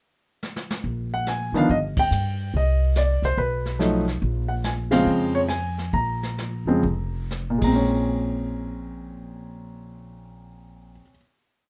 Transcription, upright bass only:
0.84 A#1
1.52 D2
1.70 G1
2.11 G2
2.54 C2
3.22 C2
3.37 B1
4.22 A#1
5.06 F2
5.93 A#1
6.66 F2
6.83 F1
7.61 A#1

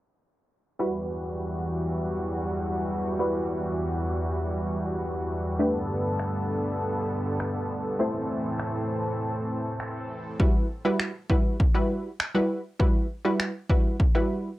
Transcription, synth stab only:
0.79 G3 E4 F#4 B4
3.19 G3 E4 F#4 B4
5.59 A3 D4 G4 B4
7.99 A3 C4 E4 C5
10.40 G3 E4 F#4 B4
10.85 G3 E4 F#4 B4
11.30 G3 E4 F#4 B4
11.74 G3 E4 F#4 B4
12.35 G3 E4 F#4 B4
12.79 G3 E4 F#4 B4
13.25 G3 E4 F#4 B4
13.70 G3 E4 F#4 B4
14.15 G3 E4 F#4 B4

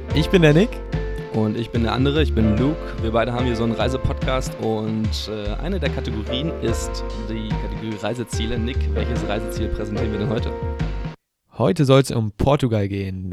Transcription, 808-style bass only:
0.12 G1
0.94 G1
2.18 D2
2.59 G1
4.23 G1
5.46 F1
5.70 D2
6.68 G1
7.53 G1
8.76 D2
9.16 G1
10.81 G1

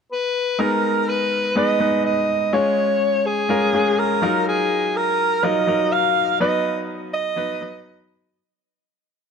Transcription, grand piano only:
0.59 G#3 B3 D#4 A#4
1.56 G#3 B3 D#4 B4
1.79 G#3 B3 D#4 B4
2.53 G#3 C#4 F4 C#5
3.49 G#3 C#4 F4 A#4
3.73 G#3 C#4 F4 G#4
4.22 F#3 D#4 F4 A#4
5.43 F#3 D#4 F4 A#4
5.67 F#3 D#4 F4 A#4
6.40 F#3 B3 D#4 B4
7.36 F#3 B3 D#4 B4
7.61 F#3 B3 D#4 B4

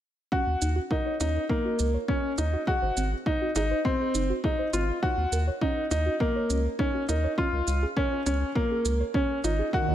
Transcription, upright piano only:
0.32 F#4
0.91 D#4
1.21 D#4
1.50 A#3
2.08 C#4
2.38 D#4
2.68 F#4
3.26 D#4
3.56 D#4
3.85 C4
4.44 D#4
4.73 F4
5.03 F#4
5.62 D#4
5.91 D#4
6.20 A#3
6.79 C#4
7.09 D#4
7.38 F4
7.97 C#4
8.26 C#4
8.56 A#3
9.15 C#4
9.44 D#4
9.74 F#4

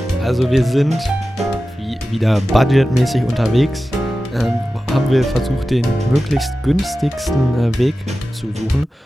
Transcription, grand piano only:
Already playing: F3 A#3 D#4 G4 C5
0.13 C#5
0.45 D#5
0.62 E5
0.91 F5
1.09 G5
1.38 G3 C4 F4 G#4 F5
2.48 F3 A#3 D#4 G4
2.52 F#5
3.01 F5
3.32 D#5
3.44 F3 A#3 D#4 G4
3.92 G3 C4 F4 G#4
4.44 F5
4.88 D#3 G#3 C#4 F4 D#5
5.23 D5
5.35 D3 G3 C4 F4
5.82 D3 G3 C4 F4
6.37 F#5
6.84 F5
7.13 D#5
7.26 F3 A#3 D#4 G4

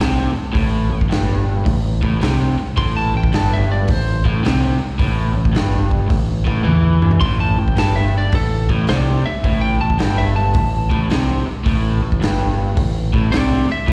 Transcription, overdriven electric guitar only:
Already playing: C3
0.34 muted overdriven electric guitar stroke
0.53 A2
0.90 A2
1.09 G2
1.65 A2
2.02 A2
2.20 C3
2.58 muted overdriven electric guitar stroke
2.77 A2
3.14 A2
3.33 G2
3.88 A2
4.25 A2
4.43 C3
4.79 muted overdriven electric guitar stroke
4.99 A2
5.34 A2
5.53 G2
6.08 A2
6.45 A2
6.64 E3
7.21 A2
7.58 A2
7.76 G2
8.33 A2
8.70 A2
8.89 C3
9.27 muted overdriven electric guitar stroke
9.45 A2
9.81 A2
9.99 G2
10.55 A2
10.90 A2
11.10 C3
11.47 muted overdriven electric guitar stroke
11.65 A2
12.03 A2
12.21 G2
12.77 A2
13.14 A2
13.32 C3
13.70 muted overdriven electric guitar stroke
13.88 A2

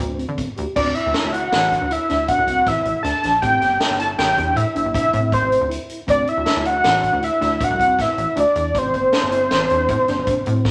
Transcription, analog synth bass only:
0.00 D2
0.29 D3
0.58 D2
0.77 D2
1.06 D2
1.24 D2
1.53 A1
1.82 D2
2.11 D2
2.39 C2
2.67 A1
2.85 A1
3.04 D2
3.25 A#1
3.43 A1
3.61 G1
3.90 G1
4.19 A1
4.38 E2
4.56 A2
4.76 G1
4.85 G1
5.14 A2
5.42 A1
5.61 D2
6.08 D2
6.37 D2
6.56 D2
6.85 A1
7.13 D2
7.41 D2
7.71 C2
7.99 A1
8.18 A1
8.37 D2
8.56 E2
8.75 A1
8.94 G1
9.23 G1
9.52 A1
9.71 E2
9.89 A2
10.09 G1
10.19 G1
10.47 A2

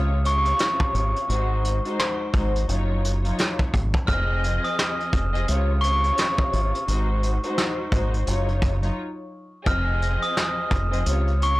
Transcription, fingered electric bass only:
Already playing: C#2
0.94 G#1
1.29 G#1
2.34 G#1
2.69 F#1
3.74 G#1
4.09 F1
5.13 F1
5.49 C#2
6.53 G#1
6.88 G#1
7.92 G#1
8.28 F#1
9.67 F1
10.71 F1
11.06 C#2

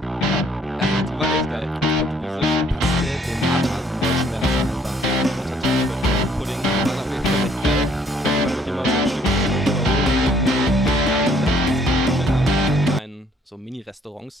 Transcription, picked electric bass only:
0.02 B1
0.23 B1
0.43 B1
0.63 D2
0.83 B1
1.03 B1
1.23 D#2
1.43 D#2
1.61 D#2
1.81 D#2
2.01 D#2
2.22 G2
2.42 D#2
2.62 D#2
2.82 F1
3.02 F1
3.23 F1
3.43 F1
3.63 F1
3.83 A1
4.03 F1
4.24 F1
4.44 C2
4.64 C2
4.84 C2
5.04 C2
5.23 C2
5.44 E2
5.63 C2
5.84 C2
6.04 B1
6.24 B1
6.44 B1
6.65 B1
6.84 B1
7.05 D2
7.25 B1
7.45 B1
7.65 D2
7.87 D2
8.07 D2
8.26 D2
8.45 D2
8.66 F#2
8.86 D2
9.05 D2
9.26 G1
9.47 G1
9.66 G1
9.86 B1
10.07 C2
10.46 C2
10.67 C2
10.87 D2
11.07 D2
11.26 F#2
11.46 F1
11.66 F1
12.07 F1
12.27 F1
12.47 G1
12.67 G1
12.86 G1

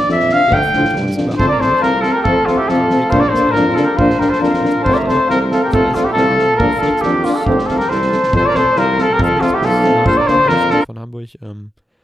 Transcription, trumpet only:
Already playing: D5
0.12 E5
0.33 F5
0.54 G5
1.38 C5
1.48 D5
1.60 C5
1.82 A#4
2.01 A4
2.12 A#4
2.23 A4
2.46 F4
2.58 G4
2.68 A4
3.10 C5
3.20 D5
3.29 C5
3.51 A#4
3.75 A4
3.85 A#4
3.97 C5
4.19 A#4
4.29 C5
4.41 A#4
4.84 C5
4.93 D5 E5
5.07 C5
5.30 A#4
5.52 A4
5.62 A#4
5.73 A4
5.95 F4
6.05 G4
6.12 A4
6.56 A#4
6.79 A4
7.01 G4
7.25 F4
7.35 A4
7.45 G4
7.66 A4
7.77 A#4
7.89 C5
8.35 C5
8.46 D5
8.56 C5
8.78 A#4
9.01 A4
9.13 A#4
9.23 A4
9.41 F4
9.54 G4
9.65 A4
10.06 C5
10.17 D5
10.27 C5
10.48 A#4
10.71 A4
10.81 A#4

